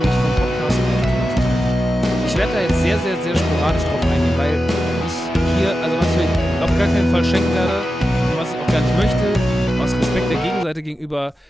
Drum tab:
HH |o-o-o-o-|o-o-o-o-|o-o-o-o-|o-o-o-o-|
SD |--o---o-|--o---o-|--o---o-|--o---o-|
BD |oo-oo--o|o--oo---|o--oo---|o--oo---|